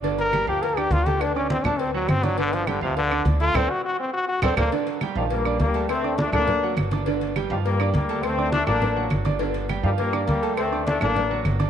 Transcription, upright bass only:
X:1
M:4/4
L:1/8
Q:1/4=205
K:Gm
V:1 name="Upright bass" clef=bass
G,,,3 D,,3 D,,2- | D,,3 D,,3 G,,,2- | G,,,3 D,,3 D,,2 | D,, z4 z D,, D,, |
z3 B,,,3 D,,2- | D,,3 D,,3 G,,,2- | G,,,3 G,,3 D,,2- | D,,3 A,,,3 G,,,2- |
G,,,3 G,,3 D,,2- | D,,3 A,,,3 G,,,2 |]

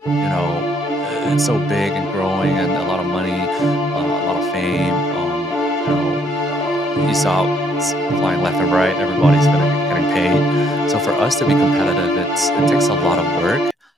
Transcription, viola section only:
X:1
M:12/8
L:1/8
Q:3/8=53
K:Dm
V:1 name="Viola section"
D F D F D F D F D F D F | D F D F D F D F D F D F | D F D F D F D F D F D F |]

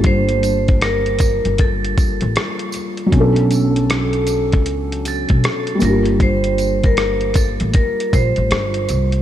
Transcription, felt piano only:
X:1
M:4/4
L:1/8
Q:"Swing 16ths" 1/4=78
K:Glyd
V:1 name="Felt piano"
[G,_B,D=FG]6- [G,B,DFG] z | [F,B,CDA]6- [F,B,CDA] [G,_B,D=FG]- | [G,_B,D=FG]6- [G,B,DFG] z |]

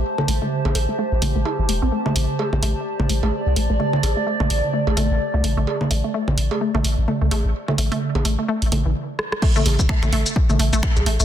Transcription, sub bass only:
X:1
M:4/4
L:1/16
Q:"Swing 16ths" 1/4=128
K:Am
V:1 name="Sub bass" clef=bass
z2 A,,, z2 A,,, A,,, z2 A,,, A,,, A,,, z G,,, E,,, A,,, | z2 A,,, z2 A,,, A,,, z2 A,,, A,,, A,,, z C,, A,,, A,,, | z2 A,,, z2 A,,, A,,, z2 A,,, A,,, A,,, z C,, A,,, A,,, | z2 A,,, z2 A,,, A,,, z2 A,,, A,,, A,,, z C,, A,,, A,,, |
z2 A,,, z2 A,,, A,,, z2 A,,, A,,, A,,, z4 | z2 A,,, z2 A,,, A,,, z2 A,,, A,,, A,,, z C,, A,,, A,,, |]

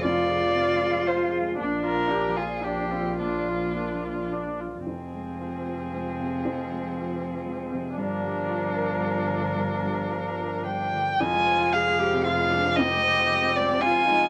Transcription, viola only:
X:1
M:3/4
L:1/8
Q:1/4=114
K:Fdor
V:1 name="Viola"
F A F A F A | D F D F D F | D F D F D F | C6- |
C6 | D6- | D4- D z | F2 A A3 |
G4 F2 |]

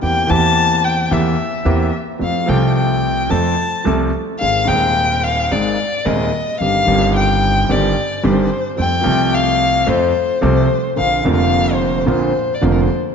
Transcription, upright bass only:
X:1
M:4/4
L:1/8
Q:1/4=110
K:Fmix
V:1 name="Upright bass" clef=bass
=E,, E,,3 E,, z E,, z | F,, C,,3 F,, z C,, z | _A,,, E,,3 A,,, z E,, z | G,,, G,,,3 G,,, z G,,, z |
F,, C,,3 F,, z C,, z | B,,, F,,,3 B,,, z F,,, z |]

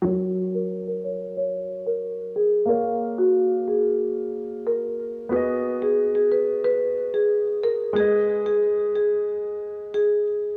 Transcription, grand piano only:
X:1
M:4/4
L:1/8
Q:1/4=91
K:F#
V:1 name="Grand piano"
[F,FAc]8 | [A,Ace]8 | [B,FGd]8 | [G,GBd]8 |]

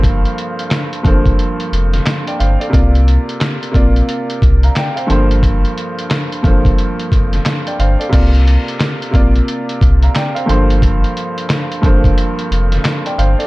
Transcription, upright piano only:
X:1
M:4/4
L:1/16
Q:"Swing 16ths" 1/4=89
K:Gm
V:1 name="Upright piano"
z12 z [dg] [cf] [Ad]- | [Ad] z8 z2 [fb] [dg] [cf]2 z | z12 z [dg] [cf] [Ad]- | [Ad] z8 z2 [fb] [dg] [cf]2 z |
z12 z [dg] [cf] [Ad] |]
V:2 name="Upright piano"
[G,,F,B,Ac]4 z2 [G,,F,B,Ac]4 z6 | [C,B,Fd]4 z2 [C,B,Fd]4 z4 [G,,F,B,Ac]2- | [G,,F,B,Ac]4 z2 [G,,F,B,Ac]4 z6 | [C,B,Fd]4 z2 [C,B,Fd]4 z4 [G,,F,B,Ac]2- |
[G,,F,B,Ac]4 z2 [G,,F,B,Ac]4 z6 |]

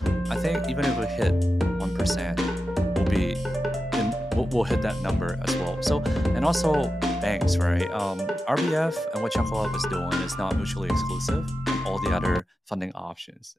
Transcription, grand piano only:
X:1
M:4/4
L:1/16
Q:1/4=155
K:Bblyd
V:1 name="Grand piano"
c3 c d2 e2 f2 d6 | B4 d4 B3 B d2 c2 | c3 c d2 e2 f2 d6 | c4 e4 c3 c d2 c2 |
c3 c d2 e2 f2 d6 | B4 d4 B3 B d2 c2 | c'3 c' d'2 e'2 f'2 d'6 | c'4 e'4 c'3 c' d'2 c'2 |]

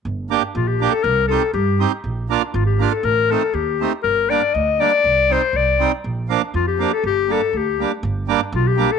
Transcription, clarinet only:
X:1
M:2/4
L:1/16
Q:1/4=120
K:Gm
V:1 name="Clarinet"
z4 F G2 A | B2 A2 G3 z | z4 F G2 A | B2 A2 G3 z |
B2 d2 e2 d2- | d2 c2 d3 z | z4 F G2 A | G2 A2 G3 z |
z4 F G2 A |]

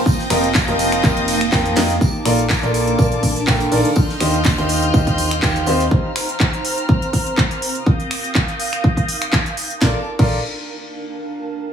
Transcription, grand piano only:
X:1
M:4/4
L:1/16
Q:"Swing 16ths" 1/4=123
K:Bb
V:1 name="Grand piano"
z2 [F,FGBe] z2 [F,FGBe]3 [F,FGBe]3 z [F,FGBg]2 [B,FGBe] z | z2 [B,FABd] z2 [B,FABd]3 [B,FABd]3 z [B,FABg]2 [E,FABd] z | z2 [E,FGce] z2 [E,FGce]3 [E,FGce]3 z [E,FGcg]2 [CFGce] z | z16 |
z16 | [FABd] z2 [FABd]2 z8 z3 |]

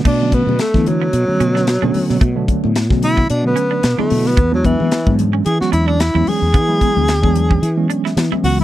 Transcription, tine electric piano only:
X:1
M:4/4
L:1/16
Q:"Swing 16ths" 1/4=111
K:Bdor
V:1 name="Tine electric piano" clef=bass
z [D,F,A,B,C]3 z [D,F,A,B,D]3 z [D,F,A,B,C]3 z [D,F,A,B,C]3 | z [D,F,A,B,D]3 z [D,F,A,B,C]3 z [D,F,A,B,C]3 z [D,F,A,B,E]3 | z [E,F,G,B,D]3 z [E,F,G,B,D]3 z [E,F,G,B,C]3 z [E,F,G,B,C]3 | z [E,F,G,B,E]3 z [E,F,G,B,D]3 z [E,F,G,B,C]3 z [E,F,G,B,C]3 |]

